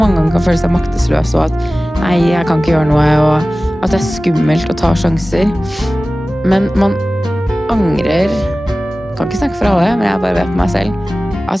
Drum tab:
HH |xxxxxxxx|xxxxxxxx|xxxxxxxx|xxxxxxxx|
SD |--r-r---|r--r--r-|--r-r---|r--r--r-|
BD |o--oo--o|o--oo--o|o--oo--o|o--oo--o|

HH |xxxxxxxx|xxxxxxxx|
SD |--r-r---|r--r--r-|
BD |o--oo--o|o--oo--o|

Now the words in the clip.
mange ganger kan føle seg maktesløs, og at 'nei, jeg kan ikke gjøre noe', og at det er skummelt å ta sjanser. Men man angrer Kan ikke snakke for alle, men jeg bare vet på meg selv at